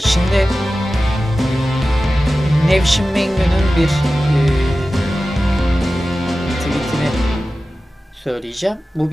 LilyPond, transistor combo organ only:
\new Staff \with { instrumentName = "Transistor combo organ" } { \time 4/4 \key a \minor \tempo 4 = 135 << { r1 | r2 r8 a''8 e''4 | r1 | r1 |
r1 | } \\ { <a' c'' e''>4 <a' c'' g''>8 <a' c'' e''>8 <a' c'' g''>4 <a' c'' e''>4 | <a' c'' e''>4 <a' c'' e''>8 <a' c'' d''>8 <a' c'' e''>4 <a' c''>4 | <f' c'' f''>4 <f' c'' e''>8 <f' c'' f''>8 <f' c'' f''>4 <f' c'' f''>4 | <f' c'' f''>4 <f' c'' f''>8 <f' c'' f''>8 <f' c'' f''>4 <f' c'' f''>4 |
<a' c'' e''>8 r2. r8 | } >> }